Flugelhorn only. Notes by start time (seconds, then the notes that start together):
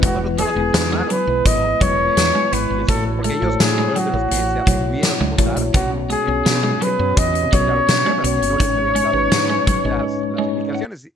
0.04 F#4
0.40 G#4
1.11 B4
1.46 D#5
1.82 C#5
2.53 B4
2.89 A4
3.24 A4
3.60 G#4
3.96 F#4
5.75 F#4
6.11 G#4
6.83 B4
7.18 D#5
7.54 C#5
8.25 C#5